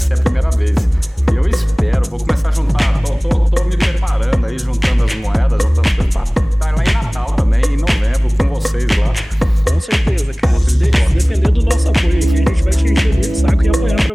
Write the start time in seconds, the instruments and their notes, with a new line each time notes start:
0.01 sub bass C#2, cabasa
0.16 cabasa
0.26 kick, cross-stick, cabasa
0.41 cabasa
0.52 cabasa
0.67 cabasa
0.77 kick, cabasa
0.92 cabasa
1.03 cabasa
1.17 sub bass C#2, cabasa
1.28 kick, cross-stick, cabasa
1.43 cabasa
1.53 sub bass G#1, cross-stick, cabasa
1.68 cabasa
1.79 sub bass G#1, kick, cabasa
1.93 kick, cabasa
2.04 cabasa
2.19 cabasa
2.29 sub bass G#1, kick, cross-stick, cabasa
2.44 cabasa
2.55 cabasa
2.69 mid tom, cabasa
2.80 kick, clap, cabasa
2.95 mid tom, cabasa
3.06 cabasa
3.20 sub bass G#1, cabasa
3.31 kick, cabasa
3.46 cabasa
3.57 cross-stick, cabasa
3.72 cabasa
3.82 kick, clap, cabasa
3.97 cabasa
4.07 sub bass G#1, cabasa
4.22 cabasa
4.33 kick, cross-stick, cabasa
4.48 cabasa
4.59 cabasa
4.73 cabasa
4.84 kick, clap, cabasa
4.98 mid tom, cabasa
5.09 clap, cabasa
5.24 sub bass G#1, cabasa
5.35 kick, cabasa
5.50 cabasa
5.60 sub bass D#2, cross-stick, cabasa
5.75 cabasa
5.85 sub bass D#1, kick, clap, cabasa
6.00 kick, cabasa
6.11 cabasa
6.26 cabasa
6.36 sub bass G#1, kick, cross-stick, cabasa
6.51 cabasa
6.62 cabasa
6.77 mid tom, cabasa
6.87 kick, clap, cabasa
7.02 mid tom, cabasa
7.13 cabasa
7.27 sub bass G#1, cabasa
7.38 kick, cabasa
7.53 cabasa
7.63 cross-stick, cabasa
7.78 cabasa
7.89 kick, clap, cabasa
8.04 cabasa
8.14 sub bass G#1, cabasa
8.29 cabasa
8.40 kick, cross-stick, cabasa
8.55 cabasa
8.65 cross-stick, cabasa
8.80 cabasa
8.91 kick, clap, cabasa
9.05 mid tom, cabasa
9.16 clap, cabasa
9.31 sub bass G#1, cabasa
9.41 kick, cross-stick, cabasa
9.56 cabasa
9.67 sub bass D#2, cross-stick, cabasa
9.82 cabasa
9.92 kick, clap, cabasa
10.07 kick, mid tom, cabasa
10.18 cabasa
10.33 cabasa
10.43 sub bass C#2, analog synth pad G#3 C#4 E4 B4, kick, cross-stick, crash, cabasa
10.58 cabasa
10.69 open hi-hat, cabasa
10.83 mid tom, cabasa
10.94 kick, clap, cabasa
11.09 mid tom, cabasa
11.20 open hi-hat, cabasa
11.34 sub bass C#2, cabasa
11.45 kick, cabasa
11.60 cabasa
11.71 cross-stick, open hi-hat, cabasa
11.85 cabasa
11.96 kick, clap, cabasa
12.11 cabasa
12.21 sub bass C#2, open hi-hat, cabasa
12.36 cabasa
12.46 kick, cross-stick, cabasa
12.62 cabasa
12.72 open hi-hat, cabasa
12.87 cabasa
12.97 kick, clap, cabasa
13.12 mid tom, cabasa
13.23 open hi-hat, cabasa
13.37 sub bass C#2, cabasa
13.48 kick, cabasa
13.63 cabasa
13.73 sub bass G#1, cross-stick, open hi-hat, cabasa
13.89 cabasa
13.99 sub bass G#1, kick, clap, cabasa